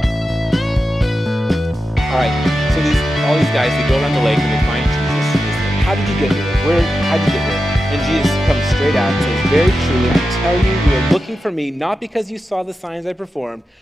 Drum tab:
CC |----------------|----------------|----------------|----------------|
HH |o-o-o-o-o-o-o-o-|o-o-o-o-o-o-o-o-|o-o-o-o-o-o-o-o-|o-o-o-o-o-o-o-o-|
SD |----o-------o---|----o-------o---|----o-------o---|----o-------o---|
BD |o-----o-o-------|o-----o-o-------|o-----o-o-------|o-----o-o-------|

CC |----------------|x---x---x---x---|
HH |o-o-o-o---------|----------------|
SD |----o---oo-oo-oo|---oo-------o---|
BD |o-----o-o-------|o-------o-o-----|